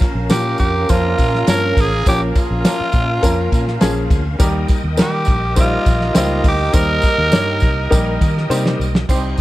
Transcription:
Already playing: horn section F3 A#3 C#4 A#4, tonewheel organ C#4 A#4 F5
0.00 kick, snare, ride, tambourine
0.15 fingered electric bass A#1
0.29 fingered electric bass A#2, grand piano F3 A#3 C#4 F4 A#4, tenor saxophone G4, snare, ride, tambourine
0.58 fingered electric bass F2, tenor saxophone G4, kick, ride, tambourine
0.89 fingered electric bass F2, grand piano F3 A#3 C#4 F4 C5, tenor saxophone F4, kick, ride, tambourine
1.18 fingered electric bass A#2, kick, ride, tambourine
1.35 snare
1.47 fingered electric bass G2, grand piano F3 A#3 C#4 F4 C#5, tenor saxophone A#4, snare, ride, tambourine
1.77 fingered electric bass A1, tenor saxophone G#4, kick, open hi-hat, ride, tambourine
2.06 fingered electric bass A#1, grand piano F3 A#3 C#4 F4 C#5, tenor saxophone G4, kick, hi-hat pedal, ride, tambourine
2.35 tenor saxophone F4, kick, snare, ride, tambourine
2.51 fingered electric bass A#1
2.65 grand piano F3 A#3 C#4 F4 A#4, snare, ride, tambourine
2.81 muted fingered electric bass stroke
2.92 fingered electric bass A#2, kick, ride, tambourine
3.22 fingered electric bass F2, grand piano F3 A#3 C#4 F4 A#4, kick, ride, tambourine
3.52 fingered electric bass A#2, kick, ride, tambourine
3.68 snare
3.81 fingered electric bass A#1, grand piano F3 A#3 C#4 F4 G#4, snare, ride, tambourine
4.10 fingered electric bass D2, kick, ride, tambourine
4.39 fingered electric bass D#2, grand piano G3 A#3 D#4 G4 A#4, tonewheel organ D#5 G5 D#6, kick, ride, tambourine
4.68 kick, ride, tambourine
4.84 fingered electric bass D#2
4.97 fingered electric bass D#3, grand piano G3 A#3 D#4 G4 A#4, snare, ride, tambourine
5.02 tenor saxophone G4
5.25 fingered electric bass A#1, kick, ride, tambourine
5.56 grand piano G3 A#3 D#4 G4 C5, horn section A#3 D#4 G4 D#5, kick, ride, tambourine
5.60 tenor saxophone F4
5.86 fingered electric bass A#1, kick, ride, tambourine
6.01 snare
6.14 fingered electric bass C#2, grand piano G3 A#3 D#4 G4 C5, tenor saxophone F4, snare, ride, tambourine
6.44 fingered electric bass D2, kick, open hi-hat, ride, tambourine
6.48 tenor saxophone G4
6.73 fingered electric bass D#2, grand piano G3 A#3 D#4 G4 C5, tenor saxophone A#4, kick, hi-hat pedal, ride, tambourine
7.02 kick, snare, ride, tambourine
7.18 fingered electric bass D#2
7.32 fingered electric bass G2, grand piano G3 A#3 D#4 G4 C#5, snare, ride, tambourine
7.60 fingered electric bass C2, kick, ride, tambourine
7.90 fingered electric bass A#1, grand piano G3 A#3 D#4 G4 A#4, kick, ride, tambourine
8.21 fingered electric bass D#3, kick, ride, tambourine
8.37 snare
8.49 fingered electric bass C3, grand piano G3 A#3 D#4 G4 C5, tambourine
8.66 snare
8.80 fingered electric bass B1, tambourine
8.95 snare
9.08 fingered electric bass C2, horn section G3 C4 D#4 C5, grand piano G3 C4 D#4 G4, tonewheel organ C5 D#5 G5 D#6, kick, crash, tambourine

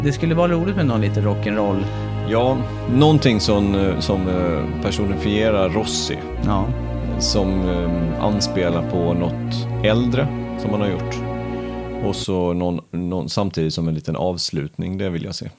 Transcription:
Already playing: double bass section A#1, cello section A#2, french horn section C#4 F#4, viola section C#4, violin section F#4 C#5
0.18 double bass section G#1, cello section G#2, french horn section C4 D#4, viola section D#4, violin section G#4 C5
3.28 cello section D#2, double bass section D#2, french horn section A#3 F#4, violin section F#4 A#4
6.36 double bass section A#1, cello section A#2, french horn section C4 D4, viola section D4, violin section F4 C5
9.48 viola section C#4, french horn section C#4 F#4, violin section F#4 A#4

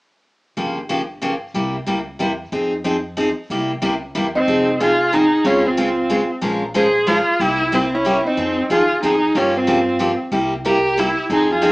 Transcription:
0.57 upright bass G1, steel-string acoustic guitar C#3 F3 A#3 F4 G4
0.89 steel-string acoustic guitar C#3 F3 A#3 F4 G4
1.22 steel-string acoustic guitar C#3 F3 A#3 F4 G4
1.54 upright bass C2, steel-string acoustic guitar C3 G3 A#3 E4 G4
1.86 upright bass C#2, steel-string acoustic guitar C3 G3 A#3 E4 G4
2.19 upright bass E2, steel-string acoustic guitar C3 G3 A#3 E4 G4
2.52 upright bass F2, steel-string acoustic guitar F3 C4 D#4 G#4
2.84 steel-string acoustic guitar F3 C4 D#4 G#4
3.17 steel-string acoustic guitar F3 C4 D#4 G#4
3.50 upright bass C2, steel-string acoustic guitar C3 G3 A#3 E4 G4
3.82 upright bass C#2, steel-string acoustic guitar C3 G3 A#3 E4 G4
4.15 upright bass E2, steel-string acoustic guitar C3 G3 A#3 E4 G4
4.35 viola C4, steel-string acoustic guitar D#4
4.47 upright bass F1, steel-string acoustic guitar F3 C4 D#4 G#4
4.80 steel-string acoustic guitar F3 C4 D#4 G#4, viola F4
5.13 steel-string acoustic guitar F3 C4 D#4 G#4, viola D#4
5.44 upright bass C#2, steel-string acoustic guitar C#3 G#3 C4 F4 G#4, viola C#4
5.65 viola C4, steel-string acoustic guitar F4
5.77 steel-string acoustic guitar C#3 G#3 C4 F4 G#4
6.10 steel-string acoustic guitar C#3 G#3 C4 F4 G#4
6.41 upright bass A#1, steel-string acoustic guitar F3 G#3 C#4 F4 A#4
6.74 steel-string acoustic guitar F3 G#3 C#4 F4 A#4 C5, viola G#4
7.07 steel-string acoustic guitar F3 G#3 C#4 F4 G#4 A#4, viola F4
7.40 upright bass C2, steel-string acoustic guitar C3 G3 A#3 E4 G4, viola E4
7.72 steel-string acoustic guitar C3 G3 A#3 E4 G4, viola C4
7.94 viola C#4, steel-string acoustic guitar E4
8.05 steel-string acoustic guitar C3 G3 A#3 E4 G4
8.27 viola C4, steel-string acoustic guitar D#4
8.37 upright bass F2, steel-string acoustic guitar F3 C4 D#4 G#4
8.70 upright bass D#2, steel-string acoustic guitar F3 C4 D#4 G#4, viola F4
9.03 upright bass F2, steel-string acoustic guitar F3 C4 D#4 G#4, viola D#4
9.35 upright bass G2, steel-string acoustic guitar C#3 F3 A#3 F4 G4, viola C#4
9.57 viola C4, steel-string acoustic guitar F4
9.67 steel-string acoustic guitar C#3 F3 A#3 F4 G4
9.99 steel-string acoustic guitar C#3 F3 A#3 F4 G4
10.32 upright bass C2, steel-string acoustic guitar C3 G3 A#3 E4 G4
10.65 steel-string acoustic guitar C3 G3 A#3 E4 G4 A#4, viola G4
10.97 steel-string acoustic guitar C3 G3 A#3 E4 G4, viola E4
11.29 upright bass F2, steel-string acoustic guitar F3 C4 D#4 G#4, viola D#4
11.52 viola F4, steel-string acoustic guitar G#4
11.62 steel-string acoustic guitar F3 C4 D#4 G#4

